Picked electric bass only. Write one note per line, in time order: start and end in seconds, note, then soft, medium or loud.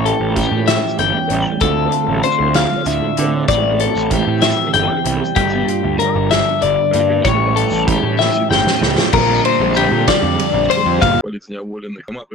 0.00 0.11 A1 medium
0.20 0.45 A1 medium
0.52 0.77 A2 medium
0.99 1.11 G1 medium
1.30 1.43 A1 medium
1.61 1.86 D2 medium
2.08 2.21 A1 medium
2.40 2.65 D2 medium
2.86 2.99 D2 medium
3.18 3.43 D3 medium
3.48 3.86 A1 medium
3.96 4.21 A1 medium
4.27 4.52 A2 medium
4.74 4.87 G1 medium
5.05 5.18 C2 medium
5.36 5.62 G1 medium
5.84 5.97 D2 medium
6.15 6.41 G1 medium
6.63 6.75 G1 medium
6.94 7.19 G2 medium
7.25 7.63 A1 medium
7.71 7.97 A1 medium
8.03 8.28 A2 medium
8.50 8.63 G1 medium
8.81 8.94 C#2 medium
9.13 9.38 A#1 medium
9.60 9.85 A#1 medium
9.91 10.04 A#2 medium
10.23 10.35 F2 medium
10.54 10.67 A#1 medium
10.85 10.98 F2 medium
11.02 11.21 G1 medium